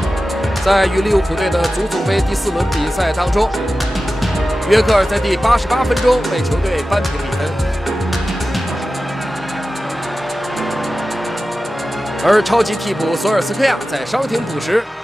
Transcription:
Already playing: ambient pad G#4
0.02 log drum bass C#2, ambient pad E3 B4 D#5, grand piano D#4 E4 F#4 G#4 B4, soft synth lead C#5, kick, shaker
0.17 shaker
0.30 soft synth lead C#5, shaker
0.43 log drum bass C#2, cross-stick, mid tom, shaker
0.56 kick, clap, shaker
0.71 cross-stick, shaker
0.83 log drum bass B1, cross-stick, shaker
0.98 shaker
1.11 log drum bass C#2, soft synth lead E5, kick, shaker
1.25 shaker
1.37 grand piano D#4 E4 F#4 G#4 A#4, soft synth lead G#5, cross-stick, shaker
1.46 grand piano B4
1.52 log drum bass C#2, shaker
1.65 kick, clap, shaker
1.79 shaker
1.92 ambient pad C3 G4, grand piano C4 D4 E4 G4 B4, soft synth lead F#5, cross-stick, open hi-hat, shaker
2.06 mid tom, shaker
2.19 log drum bass A1, soft synth lead G5, kick, shaker
2.33 shaker
2.46 shaker
2.60 log drum bass A1, cross-stick, mid tom, shaker
2.72 soft synth lead G5, kick, clap, shaker
2.87 cross-stick, shaker
3.00 log drum bass C2, shaker
3.14 shaker
3.27 log drum bass A1, kick, shaker
3.41 shaker
3.54 grand piano C4 D4 E4 G4 B4, cross-stick, shaker
3.68 log drum bass B1, shaker
3.81 log drum bass A1, kick, clap, shaker
3.95 snare, shaker
4.08 log drum bass G1, cross-stick, open hi-hat, shaker
4.22 log drum bass A1, snare, mid tom, shaker
4.35 log drum bass C2, ambient pad D#3 A#3 F4, grand piano D4 D#4 F4 G4 A#4, soft synth lead D#5, kick, shaker
4.49 shaker
4.62 soft synth lead C#5, shaker
4.76 log drum bass C2, cross-stick, mid tom, shaker
4.89 kick, clap, shaker
5.03 cross-stick, shaker
5.16 log drum bass B1, soft synth lead C5, cross-stick, shaker
5.30 shaker
5.43 log drum bass C2, kick, shaker
5.57 shaker
5.70 grand piano D4 D#4 F4 G4 C5, soft synth lead C5, cross-stick, shaker
5.84 log drum bass C2, shaker
5.97 kick, clap, shaker
6.12 shaker
6.24 ambient pad C#3 F#3 G#3 F5, grand piano C#4 F4 F#4 G#4 A#4, soft synth lead B4, cross-stick, open hi-hat, shaker
6.38 mid tom, shaker
6.51 log drum bass D#2, soft synth lead C#5, kick, shaker
6.66 shaker
6.78 shaker
6.92 log drum bass D#2, cross-stick, shaker
7.05 kick, clap, shaker
7.19 cross-stick, shaker
7.32 log drum bass F#2, cross-stick, shaker
7.46 shaker
7.59 log drum bass D#2, kick, shaker
7.73 shaker
7.86 grand piano C#4 F4 F#4 G#4 A#4, cross-stick, shaker
8.00 log drum bass E2, shaker
8.13 log drum bass D#2, kick, clap, shaker
8.28 snare, shaker
8.40 log drum bass B1, cross-stick, open hi-hat, shaker
8.54 snare, mid tom, shaker
8.66 grand piano C#3 D#4 E4 F#4 G#4 B4, ambient pad C#3 E3 F#4 B4 D#5, shaker
8.82 shaker
8.95 shaker
9.09 shaker
9.21 shaker
9.36 shaker
9.49 shaker
9.63 shaker
9.76 shaker
9.90 shaker
10.03 shaker
10.17 shaker
10.30 shaker
10.44 shaker
10.55 grand piano A2 C4 D4 E4 G4 B4, ambient pad C3 A3 G4 D5, shaker
10.71 shaker
10.84 shaker
10.98 shaker
11.11 shaker
11.25 shaker
11.37 shaker
11.52 shaker
11.65 shaker
11.79 shaker
11.92 shaker
12.06 shaker
12.19 shaker
12.33 shaker
12.46 shaker
12.60 shaker
12.73 shaker
12.87 shaker
12.99 grand piano C3 D4 D#4 F4 G4 A#4, ambient pad D#3 A#3 C4 F5, shaker
13.14 shaker
13.27 shaker
13.41 cross-stick, shaker
13.54 shaker
13.68 cross-stick, shaker
13.81 cross-stick, shaker
13.95 shaker
14.08 shaker
14.22 shaker
14.35 cross-stick, shaker
14.49 shaker
14.62 shaker

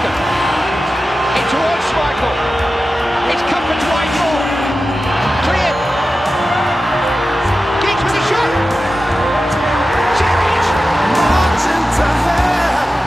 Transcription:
0.05 clarinet F4
0.19 upright bass F2, hammered dulcimer C4 F4 G#4
0.49 clarinet D#4
0.61 hammered dulcimer C4 F4 G#4, clarinet G4
0.77 upright bass C2, clarinet F4
1.05 hammered dulcimer C4 F4 A#4, clarinet G#4
1.20 clarinet G4
1.31 upright bass F2, hammered dulcimer C4 F4 G#4, clarinet A#4
1.64 clarinet G#4
1.74 hammered dulcimer C4 F4 G#4, clarinet A#4
1.89 upright bass G#1, clarinet G#4
2.04 upright bass A#1
2.15 upright bass C2, hammered dulcimer C4 F4 A#4
2.20 clarinet C5
2.32 upright bass D2, clarinet A#4
2.44 upright bass D#2, hammered dulcimer A#3 D#4 G4
2.86 hammered dulcimer A#3 D#4 A#4
3.03 upright bass A#1, trombone F4
3.29 hammered dulcimer A#3 D#4 G4
3.56 upright bass D#2, hammered dulcimer A#3 D#4 G4, trombone D#4
3.97 hammered dulcimer A#3 D#4 G4
4.14 upright bass A#1, trombone D4
4.40 hammered dulcimer A#3 D#4 G4
4.55 trombone C4
4.67 upright bass G#1, hammered dulcimer C4 D#4 G#4
5.10 hammered dulcimer C4 D#4 G#4
5.24 upright bass D#2, clarinet D#5
5.39 clarinet C5
5.52 hammered dulcimer C4 D#4 G#4
5.69 clarinet A#4
5.80 upright bass C2, hammered dulcimer C4 D#4 G4, clarinet C5
5.95 clarinet D5
6.22 hammered dulcimer C4 D#4 G4, clarinet D#5
6.36 upright bass G2, clarinet F5
6.50 clarinet G5
6.62 hammered dulcimer C4 D#4 G4
6.90 upright bass C2, hammered dulcimer C4 D#4 G4, clarinet D#5
7.02 clarinet C5
7.17 clarinet A#4
7.32 hammered dulcimer C4 D#4 G4
7.44 upright bass G2, clarinet G#4
7.58 clarinet G4
7.73 hammered dulcimer C4 D#4 G4
7.85 clarinet G#4
7.98 upright bass C2, hammered dulcimer C4 D#4 G4, clarinet G4
8.10 clarinet G#4
8.25 clarinet A#4
8.41 hammered dulcimer C4 D#4 F4
8.51 upright bass G2, clarinet C5
8.81 hammered dulcimer C4 D#4 G4
9.06 upright bass F2, clarinet A#4
9.11 hammered dulcimer C4 F4 G#4
9.19 clarinet C5
9.34 clarinet D#5
9.51 hammered dulcimer C4 F4 G#4
9.61 upright bass C2, clarinet D5
9.75 clarinet C5
9.89 hammered dulcimer C4, clarinet A#4
9.93 hammered dulcimer F4 G#4
10.16 upright bass F2, hammered dulcimer C4, clarinet G#4
10.20 hammered dulcimer F4 G#4
10.27 clarinet A#4
10.40 clarinet G#4
10.61 hammered dulcimer C4 F4 G#4
10.68 clarinet C5
10.75 upright bass D2
10.94 clarinet D5
11.01 hammered dulcimer C4 F4 G#4
11.24 clarinet D#5
11.28 upright bass D#2, hammered dulcimer A#3 D#4 G4
11.36 clarinet C5
11.51 clarinet A#4

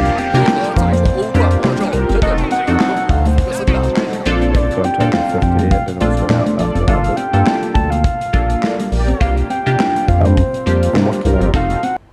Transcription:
Already playing: analog synth bass C2, analog polysynth A#3 D4 F4 G4, soft synth lead F5
0.05 muted clean electric guitar stroke, closed hi-hat
0.18 clean electric guitar C4, soft synth lead G5, closed hi-hat
0.34 analog synth bass C3, analog polysynth A#3 D4 F4 A#4, clean electric guitar D4, closed hi-hat
0.47 clean electric guitar C4, snare, clap
0.64 muted clean electric guitar stroke, closed hi-hat
0.76 analog synth bass F2, soft synth lead F5, kick, closed hi-hat
0.92 clean electric guitar A#3, soft synth lead C5, closed hi-hat
1.06 kick, closed hi-hat
1.22 closed hi-hat
1.34 analog synth bass F2, clean electric guitar G3, analog polysynth A#3 D4 E4 G4, closed hi-hat
1.41 analog polysynth F4
1.51 closed hi-hat
1.63 analog synth bass C3, analog polysynth F4 G4 A#4, snare, clap
1.80 clean electric guitar G3, closed hi-hat
1.92 analog synth bass C2, analog polysynth F4 G4 A#4, muted clean electric guitar stroke, closed hi-hat
2.09 analog synth bass G1, clean electric guitar C4, closed hi-hat
2.22 analog synth bass F1, analog polysynth C4 D#4 F#4 A4, soft synth lead D#5, kick, closed hi-hat
2.38 muted clean electric guitar stroke, closed hi-hat
2.51 clean electric guitar C4, soft synth lead F#5, closed hi-hat
2.67 analog synth bass F2, analog polysynth C4 D#4 F#4 A4, clean electric guitar D4, closed hi-hat
2.80 clean electric guitar C4, snare, clap
2.96 muted clean electric guitar stroke, closed hi-hat
3.09 analog synth bass D2, soft synth lead F5, kick, closed hi-hat
3.25 clean electric guitar A3, soft synth lead C5, closed hi-hat
3.38 kick, closed hi-hat
3.55 closed hi-hat
3.67 analog synth bass C2, clean electric guitar G3, analog polysynth C4 D#4 F#4 A4, kick, closed hi-hat
3.83 closed hi-hat
3.96 analog polysynth F#4 A4 C5, snare, clap
4.13 clean electric guitar G3, closed hi-hat
4.25 analog synth bass A#1, analog polysynth C4 D4 F4 A4 D5, muted clean electric guitar stroke, closed hi-hat
4.42 clean electric guitar C4, closed hi-hat
4.55 soft synth lead D5, kick, closed hi-hat
4.71 muted clean electric guitar stroke, closed hi-hat
4.84 clean electric guitar C4, soft synth lead G5, closed hi-hat
5.00 analog synth bass A#2, analog polysynth C4 D4 F4 A4, clean electric guitar D4, closed hi-hat
5.13 clean electric guitar C4, soft synth lead F5, snare, clap
5.29 muted clean electric guitar stroke, closed hi-hat
5.42 analog synth bass F2, soft synth lead G5, kick, closed hi-hat
5.59 clean electric guitar A#3, closed hi-hat
5.71 soft synth lead F5, kick, closed hi-hat
5.88 closed hi-hat
6.00 analog synth bass A#1, clean electric guitar A3, analog polysynth C4 D4 F4 A4, soft synth lead D5, closed hi-hat
6.17 closed hi-hat
6.29 analog synth bass A#2, analog polysynth F4 A4 D5, snare, clap
6.46 clean electric guitar A3, closed hi-hat
6.58 analog synth bass A#1, analog polysynth F4 A4 D5, muted clean electric guitar stroke, closed hi-hat
6.75 analog synth bass F1, clean electric guitar C4, closed hi-hat
6.88 analog synth bass G1, analog polysynth A#3 D4 F4 A4, soft synth lead F5, kick, closed hi-hat
7.04 muted clean electric guitar stroke, closed hi-hat
7.16 clean electric guitar C4, soft synth lead G5, closed hi-hat
7.33 analog synth bass G2, analog polysynth A#3 D4 F4 A4, clean electric guitar D4, closed hi-hat
7.46 clean electric guitar C4, snare, clap
7.62 muted clean electric guitar stroke, closed hi-hat
7.74 analog synth bass D2, soft synth lead A5, kick, closed hi-hat
7.90 clean electric guitar A#3, soft synth lead F5, closed hi-hat
8.04 kick, closed hi-hat
8.21 closed hi-hat
8.33 analog synth bass A#1, clean electric guitar G3, analog polysynth A#3 D4 F4 A4, kick, closed hi-hat
8.50 closed hi-hat
8.62 analog polysynth D4 A#4 D5, snare, clap
8.79 clean electric guitar G3, closed hi-hat
8.91 analog synth bass A#1, analog polysynth G4 A#4 D5, muted clean electric guitar stroke, open hi-hat
9.08 clean electric guitar C4, closed hi-hat
9.20 analog synth bass C2, analog polysynth A#3 D4 F4 G4, soft synth lead F5, kick, closed hi-hat
9.37 muted clean electric guitar stroke, closed hi-hat
9.50 clean electric guitar C4, soft synth lead G5, closed hi-hat
9.66 analog synth bass C3, analog polysynth A#3 D4 F4 G4, clean electric guitar D4, closed hi-hat
9.79 clean electric guitar C4, snare, clap
9.95 muted clean electric guitar stroke, closed hi-hat
10.08 analog synth bass F2, soft synth lead F5, kick, closed hi-hat
10.24 clean electric guitar A#3, soft synth lead C5, closed hi-hat
10.37 kick, closed hi-hat
10.54 closed hi-hat
10.66 analog synth bass F2, clean electric guitar G3, analog polysynth A#3 D4 F4 G4, closed hi-hat
10.83 closed hi-hat
10.95 analog synth bass C3, analog polysynth F4 G4 A#4, snare, clap
11.12 clean electric guitar G3, closed hi-hat
11.24 analog synth bass C2, analog polysynth F4 G4 A#4, muted clean electric guitar stroke, closed hi-hat
11.40 analog synth bass G1, clean electric guitar C4, closed hi-hat
11.54 analog synth bass F1, analog polysynth C4 D#4 F#4 A4, soft synth lead F5, kick, closed hi-hat
11.70 muted clean electric guitar stroke, closed hi-hat
11.83 clean electric guitar C4, soft synth lead F#5, closed hi-hat

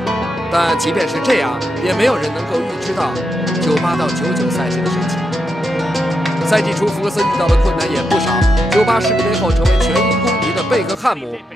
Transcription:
0.06 ambient pad A2 C#4 G#4, steel-string acoustic guitar A3, mandolin B4, shaker
0.22 steel-string acoustic guitar C#4, shaker
0.37 steel-string acoustic guitar A3
0.53 steel-string acoustic guitar C#3, shaker
0.68 steel-string acoustic guitar G#3, mandolin B4, shaker
0.84 steel-string acoustic guitar E3, shaker
1.00 shaker
1.15 steel-string acoustic guitar C#4, shaker
1.30 steel-string acoustic guitar C#3, finger snap, shaker
1.46 shaker
1.61 steel-string acoustic guitar E3, shaker
1.76 steel-string acoustic guitar G#3, shaker
1.92 steel-string acoustic guitar A3, shaker
2.07 steel-string acoustic guitar C#4, shaker
2.23 steel-string acoustic guitar A3, shaker
2.39 steel-string acoustic guitar C#3, shaker
2.53 ambient pad B2 E3 F#3 B3, steel-string acoustic guitar B3, shaker
2.69 steel-string acoustic guitar F#3, shaker
2.73 shaker
2.77 shaker
2.81 shaker
2.85 shaker
2.89 shaker
2.92 shaker
2.96 steel-string acoustic guitar F#4, shaker
3.00 shaker
3.15 steel-string acoustic guitar E3, shaker
3.31 shaker
3.47 steel-string acoustic guitar F#3, shaker
3.54 shaker
3.62 steel-string acoustic guitar B3, shaker
3.70 shaker
3.77 steel-string acoustic guitar E4, finger snap, shaker
3.93 steel-string acoustic guitar F#4, shaker
4.08 steel-string acoustic guitar E4, shaker
4.24 steel-string acoustic guitar E3, shaker
4.40 steel-string acoustic guitar B3, shaker
4.55 steel-string acoustic guitar F#3, shaker
4.70 shaker
4.86 steel-string acoustic guitar F#4, shaker
5.01 steel-string acoustic guitar D3, ambient pad D3 C4, shaker
5.17 shaker
5.32 steel-string acoustic guitar E3, shaker
5.47 steel-string acoustic guitar G3, shaker
5.63 steel-string acoustic guitar C4, shaker
5.79 steel-string acoustic guitar D4, shaker
5.94 steel-string acoustic guitar C4, shaker
6.10 steel-string acoustic guitar D3, shaker
6.25 steel-string acoustic guitar G3, finger snap, shaker
6.31 shaker
6.36 shaker
6.41 steel-string acoustic guitar E3, shaker
6.47 shaker
6.52 shaker
6.57 steel-string acoustic guitar C4, shaker
6.72 steel-string acoustic guitar D3, shaker
6.87 steel-string acoustic guitar G3, shaker
7.03 shaker
7.18 steel-string acoustic guitar D3, mandolin B4, shaker
7.33 steel-string acoustic guitar C4, shaker
7.49 ambient pad E2 B2 F#3, steel-string acoustic guitar E3, kick, open hi-hat, shaker
7.65 shaker
7.80 steel-string acoustic guitar F#3, shaker
7.95 steel-string acoustic guitar B3, open hi-hat, shaker
8.11 steel-string acoustic guitar E4, mandolin G#5, open hi-hat, shaker
8.26 steel-string acoustic guitar F#4, open hi-hat, shaker
8.41 steel-string acoustic guitar E4, kick, shaker
8.57 steel-string acoustic guitar E3, open hi-hat, shaker
8.72 steel-string acoustic guitar B3, mandolin F#5, finger snap, open hi-hat, shaker
8.88 steel-string acoustic guitar F#3
9.04 mandolin E5
9.19 steel-string acoustic guitar F#4, open hi-hat, shaker
9.34 steel-string acoustic guitar E3, open hi-hat, shaker
9.50 kick, open hi-hat, shaker
9.65 steel-string acoustic guitar F#3, mandolin E5, kick, shaker
9.80 steel-string acoustic guitar B3, open hi-hat, low woodblock, shaker
9.95 ambient pad A2 C#4 G#4, steel-string acoustic guitar A3, mandolin C#5, open hi-hat, shaker
10.11 steel-string acoustic guitar C#4, shaker
10.27 steel-string acoustic guitar A3, mandolin C#5, shaker
10.42 steel-string acoustic guitar C#3, open hi-hat, shaker
10.45 open hi-hat
10.47 open hi-hat
10.50 open hi-hat
10.52 open hi-hat
10.55 open hi-hat
10.57 steel-string acoustic guitar G#3, open hi-hat, shaker
10.73 steel-string acoustic guitar E3, open hi-hat, low woodblock, shaker
10.89 shaker

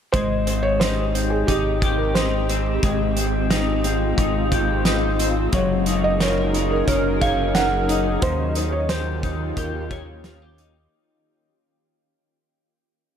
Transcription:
0.12 analog synth bass G#1, clean electric guitar G#3, ambient pad G#3 C4 G4, felt piano C5, kick, closed hi-hat
0.47 clean electric guitar C4, closed hi-hat
0.63 felt piano C#5
0.80 clean electric guitar D#4, felt piano C5, snare, closed hi-hat
1.15 clean electric guitar C4, closed hi-hat
1.30 felt piano G#4
1.47 analog synth bass G#1, clean electric guitar D#4, felt piano G4, kick, closed hi-hat
1.82 clean electric guitar G4, kick, closed hi-hat
1.98 felt piano A#4
2.15 clean electric guitar D#4, felt piano C5, snare, closed hi-hat
2.49 clean electric guitar C4, closed hi-hat
2.83 analog synth bass G#1, clean electric guitar G#3, ambient pad F4, kick, closed hi-hat
3.17 clean electric guitar C4, closed hi-hat
3.50 clean electric guitar D#4, snare, closed hi-hat
3.84 clean electric guitar C4, closed hi-hat
4.18 analog synth bass G#1, clean electric guitar D#4, kick, closed hi-hat
4.52 clean electric guitar G4, kick, closed hi-hat
4.85 clean electric guitar D#4, snare, closed hi-hat
5.20 clean electric guitar C4, closed hi-hat
5.52 analog synth bass F#1, ambient pad F#3 C#4 D#4 G#4 A#4, clean electric guitar F#3, felt piano C#5, kick, closed hi-hat
5.86 clean electric guitar D#4, closed hi-hat
6.04 felt piano D#5
6.20 clean electric guitar A#4, felt piano C#5, snare, closed hi-hat
6.54 clean electric guitar D#4, closed hi-hat
6.71 felt piano A#4
6.87 analog synth bass F#1, clean electric guitar A#4, felt piano C#5, kick, closed hi-hat
7.21 clean electric guitar C#5, felt piano F5, kick, closed hi-hat
7.55 clean electric guitar A#4, felt piano F#5, snare, closed hi-hat
7.89 clean electric guitar D#4, closed hi-hat
8.21 analog synth bass D#2, ambient pad D#3 A#3 F4 G4, clean electric guitar D#3, felt piano C5, kick, closed hi-hat
8.55 clean electric guitar D#4, closed hi-hat
8.72 felt piano C#5
8.89 clean electric guitar G4, felt piano C5, snare, closed hi-hat
9.23 clean electric guitar D#4, kick, closed hi-hat
9.57 analog synth bass D#2, clean electric guitar G4, felt piano A#4, kick, closed hi-hat
9.91 clean electric guitar C#5, kick, closed hi-hat
10.24 clean electric guitar F4, snare, closed hi-hat
10.42 clean electric guitar G4
10.58 clean electric guitar D#4, closed hi-hat

